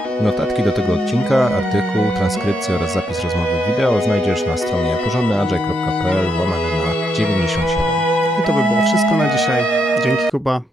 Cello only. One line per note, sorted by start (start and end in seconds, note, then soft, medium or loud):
0.05 1.23 F#4 medium
1.21 1.61 B4 medium
1.60 1.99 A#4 medium
1.98 2.38 B4 medium
2.37 3.12 C#5 medium
3.11 3.85 B4 medium
3.86 4.63 G#4 medium
4.61 5.38 F#4 medium
6.07 6.14 A#4 medium
6.13 7.26 G#4 medium
7.25 7.65 A#4 medium
7.64 8.45 B4 medium
8.44 9.20 E5 medium
9.21 10.30 D#5 medium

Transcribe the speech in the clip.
Notatki do tego odcinka, artykuł, transkrypcję oraz zapis rozmowy wideo znajdziesz na stronie porządnyagile.pl łamane na 97. I to by było wszystko na dzisiaj. Dzięki Kuba.